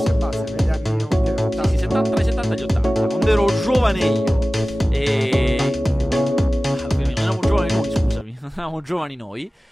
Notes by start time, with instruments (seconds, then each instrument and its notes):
Already playing: reed electric piano A3 C#4 E4 G#4 C#5
0.06 analog synth bass A1, kick, closed hi-hat
0.21 closed hi-hat
0.33 analog synth bass A2, closed hi-hat
0.47 analog synth bass A1, closed hi-hat
0.59 analog synth bass A1, kick, closed hi-hat
0.74 closed hi-hat
0.85 analog synth bass A2, closed hi-hat
1.00 closed hi-hat
1.11 analog synth bass A1, reed electric piano A3 C#4 E4 F#4 C#5, kick, closed hi-hat
1.26 closed hi-hat
1.38 analog synth bass A2, closed hi-hat
1.52 analog synth bass A1, closed hi-hat
1.64 analog synth bass A1, kick, closed hi-hat
1.79 closed hi-hat
1.90 analog synth bass A2, reed electric piano A3 C#4 E4 F#4 C#5, closed hi-hat
2.05 closed hi-hat
2.17 analog synth bass A1, kick, closed hi-hat
2.32 closed hi-hat
2.43 analog synth bass A2, closed hi-hat
2.58 analog synth bass A1, closed hi-hat
2.70 analog synth bass A1, kick, closed hi-hat
2.84 reed electric piano A3 C#4 E4 F#4 C#5, closed hi-hat
2.96 analog synth bass A2, closed hi-hat
3.11 closed hi-hat
3.21 analog synth bass A1, reed electric piano A3 C#4 E4 G#4 C#5, kick, closed hi-hat
3.37 closed hi-hat
3.48 analog synth bass A2, open hi-hat
3.63 analog synth bass A1, closed hi-hat
3.75 analog synth bass A1, kick, closed hi-hat
3.89 closed hi-hat
4.00 analog synth bass A2, reed electric piano A3 C#4 E4 G#4 C#5, open hi-hat
4.16 closed hi-hat
4.27 analog synth bass A1, kick, closed hi-hat
4.42 closed hi-hat
4.54 analog synth bass A2, open hi-hat
4.68 analog synth bass A1, closed hi-hat
4.80 analog synth bass A1, kick, closed hi-hat
4.95 closed hi-hat
5.06 analog synth bass A2, open hi-hat
5.21 closed hi-hat
5.32 analog synth bass C#2, reed electric piano B3 C#4 E4 G#4 C#5, kick, closed hi-hat
5.47 closed hi-hat
5.59 analog synth bass C#3, open hi-hat
5.74 analog synth bass C#2, closed hi-hat
5.85 analog synth bass C#2, kick, closed hi-hat
6.00 closed hi-hat
6.11 analog synth bass C#3, reed electric piano B3 C#4 E4 G#4 C#5, open hi-hat
6.26 closed hi-hat
6.38 analog synth bass C#2, kick, closed hi-hat
6.53 closed hi-hat
6.64 analog synth bass C#3, open hi-hat
6.79 analog synth bass C#2, closed hi-hat
6.91 analog synth bass C#2, kick, closed hi-hat
7.05 closed hi-hat
7.17 analog synth bass A2, open hi-hat
7.32 closed hi-hat
7.42 analog synth bass A1, reed electric piano A3 C#4 E4 G#4 C#5, kick, closed hi-hat
7.58 closed hi-hat
7.70 analog synth bass A2, open hi-hat
7.84 analog synth bass A1, closed hi-hat
7.96 analog synth bass A1, kick, closed hi-hat
8.11 closed hi-hat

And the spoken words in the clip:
E Sebastian negli Oh. anni ok, 80. Sì, sì, 70, tra i 70 e gli 80, quando ero giovane io. E... Ma io pure. Ah, ovviamente, non eravamo giovani noi, scusami, non eravamo giovani noi.